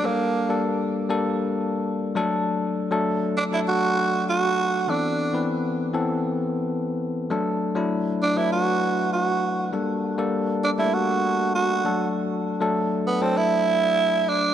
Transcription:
X:1
M:4/4
L:1/16
Q:1/4=99
K:Dmix
V:1 name="Tenor saxophone"
_B,4 z12 | z6 D E F4 F4 | D4 z12 | z6 D E F4 F4 |
z6 D E F4 F4 | z6 B, C E6 D2 |]
V:2 name="Tine electric piano"
[G,_B,DA]2 z [G,B,DA]3 z [G,B,DA]6 z [F,A,DA]2- | [F,A,DA]2 z [F,A,DA]3 z [F,A,DA]6 z3 | [E,B,CA]2 z [E,B,CB]3 z [E,B,CA]6 z3 | [F,A,DA]2 z [F,A,DE]3 z [F,A,DB]6 z3 |
[G,_B,DA]2 z [G,B,DA]3 z [G,A,B,DA]6 z [F,A,DA]2- | [F,A,DA]2 z [F,A,DA]3 z [F,A,DA]6 z3 |]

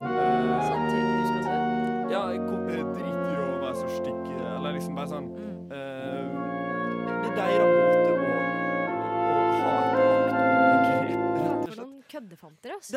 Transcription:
X:1
M:4/4
L:1/16
Q:1/4=83
K:Bbm
V:1 name="Trumpet"
g3 a b4 g3 d e3 d | d4 c8 z4 | f4 f8 f4 | f4 g2 f2 =a4 a4 |]
V:2 name="Flugelhorn"
G3 A B4 G3 D E3 D | D4 C8 z4 | z2 d4 B d c4 d4 | =A6 c2 f6 z2 |]
V:3 name="French horn"
B,2 z2 B,4 B,4 B,4 | =A,4 A,8- A,2 z2 | z8 F4 D2 E2 | F4 D2 E2 C4 F4 |]
V:4 name="Trombone"
G,2 z2 G,4 G,4 G,4 | F,4 F,8- F,2 z2 | D4 B,4 F2 E2 D4 | F4 C4 C4 F2 E2 |]
V:5 name="Tuba" clef=bass
E,,8- E,,2 z2 G,,4 | F,,12- F,,2 z2 | B,,,16 | =A,,,16 |]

